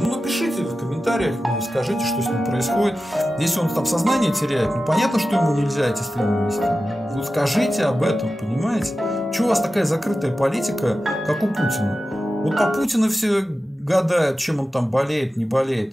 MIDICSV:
0, 0, Header, 1, 2, 480
1, 0, Start_track
1, 0, Tempo, 828729
1, 855, Time_signature, 6, 3, 24, 8
1, 1324, Tempo, 869565
1, 1804, Tempo, 956938
1, 2284, Tempo, 843882
1, 3724, Tempo, 933126
1, 4684, Tempo, 1003344
1, 5164, Tempo, 1041667
1, 6124, Tempo, 981997
1, 6733, End_track
2, 0, Start_track
2, 0, Title_t, "Felt piano"
2, 0, Program_c, 0, 0
2, 0, Control_c, 0, 64, 127
2, 0, Note_on_c, 0, 46, 55
2, 0, Note_on_c, 0, 54, 42
2, 0, Note_on_c, 0, 58, 43
2, 0, Note_on_c, 0, 61, 44
2, 0, Note_on_c, 0, 73, 71
2, 108, Note_off_c, 0, 58, 0
2, 109, Note_off_c, 0, 61, 0
2, 124, Note_off_c, 0, 73, 0
2, 132, Note_on_c, 0, 58, 41
2, 135, Note_on_c, 0, 61, 45
2, 353, Note_off_c, 0, 58, 0
2, 355, Note_off_c, 0, 61, 0
2, 375, Note_on_c, 0, 58, 43
2, 605, Note_off_c, 0, 58, 0
2, 614, Note_on_c, 0, 58, 40
2, 618, Note_on_c, 0, 61, 43
2, 830, Note_off_c, 0, 58, 0
2, 832, Note_off_c, 0, 61, 0
2, 834, Note_off_c, 0, 46, 0
2, 839, Note_on_c, 0, 80, 90
2, 854, Note_on_c, 0, 46, 62
2, 865, Control_c, 0, 64, 0
2, 867, Note_off_c, 0, 54, 0
2, 957, Control_c, 0, 64, 127
2, 1085, Note_on_c, 0, 58, 50
2, 1307, Note_on_c, 0, 78, 87
2, 1313, Note_off_c, 0, 58, 0
2, 1317, Note_off_c, 0, 80, 0
2, 1321, Note_on_c, 0, 58, 46
2, 1324, Note_on_c, 0, 61, 51
2, 1532, Note_off_c, 0, 58, 0
2, 1534, Note_off_c, 0, 61, 0
2, 1535, Note_off_c, 0, 46, 0
2, 1544, Note_on_c, 0, 77, 84
2, 1548, Note_off_c, 0, 78, 0
2, 1559, Note_on_c, 0, 42, 64
2, 1567, Control_c, 0, 64, 0
2, 1671, Control_c, 0, 64, 127
2, 1787, Note_on_c, 0, 75, 86
2, 1799, Note_off_c, 0, 77, 0
2, 1801, Note_on_c, 0, 51, 50
2, 2047, Note_on_c, 0, 58, 44
2, 2051, Note_on_c, 0, 63, 51
2, 2190, Note_off_c, 0, 51, 0
2, 2260, Note_on_c, 0, 84, 102
2, 2264, Note_off_c, 0, 58, 0
2, 2265, Note_off_c, 0, 42, 0
2, 2266, Note_off_c, 0, 63, 0
2, 2270, Note_on_c, 0, 43, 66
2, 2276, Note_off_c, 0, 75, 0
2, 2295, Control_c, 0, 64, 0
2, 2398, Control_c, 0, 64, 127
2, 2521, Note_on_c, 0, 51, 51
2, 2745, Note_on_c, 0, 82, 84
2, 2750, Note_off_c, 0, 84, 0
2, 2756, Note_on_c, 0, 58, 50
2, 2759, Note_on_c, 0, 61, 54
2, 2899, Note_off_c, 0, 51, 0
2, 2967, Note_off_c, 0, 43, 0
2, 2970, Note_off_c, 0, 58, 0
2, 2971, Note_off_c, 0, 61, 0
2, 2974, Note_on_c, 0, 77, 96
2, 2987, Note_off_c, 0, 82, 0
2, 2990, Note_on_c, 0, 44, 65
2, 3005, Control_c, 0, 64, 0
2, 3083, Control_c, 0, 64, 127
2, 3223, Note_on_c, 0, 56, 53
2, 3458, Note_on_c, 0, 78, 79
2, 3461, Note_off_c, 0, 77, 0
2, 3462, Note_off_c, 0, 56, 0
2, 3470, Note_on_c, 0, 60, 52
2, 3471, Note_on_c, 0, 56, 50
2, 3686, Note_on_c, 0, 34, 67
2, 3698, Note_off_c, 0, 44, 0
2, 3700, Note_off_c, 0, 56, 0
2, 3700, Note_off_c, 0, 60, 0
2, 3707, Note_on_c, 0, 77, 96
2, 3716, Note_off_c, 0, 78, 0
2, 3734, Control_c, 0, 64, 0
2, 3828, Control_c, 0, 64, 127
2, 3958, Note_on_c, 0, 49, 49
2, 4188, Note_off_c, 0, 77, 0
2, 4190, Note_on_c, 0, 75, 84
2, 4198, Note_on_c, 0, 56, 48
2, 4198, Note_on_c, 0, 61, 51
2, 4340, Note_off_c, 0, 49, 0
2, 4399, Note_off_c, 0, 34, 0
2, 4417, Note_off_c, 0, 56, 0
2, 4417, Note_off_c, 0, 61, 0
2, 4431, Note_on_c, 0, 73, 79
2, 4434, Note_off_c, 0, 75, 0
2, 4441, Note_on_c, 0, 33, 58
2, 4448, Control_c, 0, 64, 0
2, 4543, Control_c, 0, 64, 127
2, 4686, Note_on_c, 0, 49, 45
2, 4909, Note_on_c, 0, 76, 76
2, 4916, Note_off_c, 0, 73, 0
2, 4922, Note_on_c, 0, 64, 45
2, 4923, Note_on_c, 0, 55, 42
2, 5065, Note_off_c, 0, 49, 0
2, 5146, Note_off_c, 0, 33, 0
2, 5146, Note_off_c, 0, 55, 0
2, 5146, Note_off_c, 0, 64, 0
2, 5158, Note_off_c, 0, 76, 0
2, 5158, Note_on_c, 0, 77, 70
2, 5166, Note_on_c, 0, 32, 54
2, 5173, Control_c, 0, 64, 0
2, 5250, Control_c, 0, 64, 127
2, 5406, Note_on_c, 0, 49, 43
2, 5642, Note_on_c, 0, 56, 39
2, 5645, Note_on_c, 0, 65, 42
2, 5791, Note_off_c, 0, 49, 0
2, 5865, Note_off_c, 0, 56, 0
2, 5867, Note_off_c, 0, 65, 0
2, 5869, Note_off_c, 0, 32, 0
2, 5876, Note_on_c, 0, 92, 72
2, 5880, Note_on_c, 0, 87, 57
2, 5881, Note_on_c, 0, 80, 54
2, 5886, Note_on_c, 0, 32, 49
2, 5895, Control_c, 0, 64, 0
2, 5988, Control_c, 0, 64, 127
2, 6104, Note_off_c, 0, 80, 0
2, 6104, Note_off_c, 0, 87, 0
2, 6109, Note_on_c, 0, 90, 73
2, 6114, Note_on_c, 0, 78, 55
2, 6119, Note_off_c, 0, 92, 0
2, 6122, Note_on_c, 0, 48, 41
2, 6373, Note_on_c, 0, 56, 35
2, 6375, Note_off_c, 0, 77, 0
2, 6375, Note_on_c, 0, 63, 38
2, 6523, Note_off_c, 0, 48, 0
2, 6554, Note_off_c, 0, 78, 0
2, 6564, Note_off_c, 0, 90, 0
2, 6571, Note_on_c, 0, 90, 55
2, 6592, Note_off_c, 0, 56, 0
2, 6593, Note_off_c, 0, 63, 0
2, 6595, Note_off_c, 0, 32, 0
2, 6599, Note_on_c, 0, 89, 85
2, 6601, Note_on_c, 0, 77, 68
2, 6603, Note_on_c, 0, 85, 66
2, 6604, Note_on_c, 0, 49, 44
2, 6606, Note_on_c, 0, 65, 44
2, 6607, Note_on_c, 0, 56, 45
2, 6608, Note_on_c, 0, 37, 51
2, 6610, Note_off_c, 0, 90, 0
2, 6624, Control_c, 0, 64, 0
2, 6701, Control_c, 0, 64, 127
2, 6733, Note_off_c, 0, 37, 0
2, 6733, Note_off_c, 0, 49, 0
2, 6733, Note_off_c, 0, 56, 0
2, 6733, Note_off_c, 0, 65, 0
2, 6733, Note_off_c, 0, 77, 0
2, 6733, Note_off_c, 0, 85, 0
2, 6733, Note_off_c, 0, 89, 0
2, 6733, End_track
0, 0, End_of_file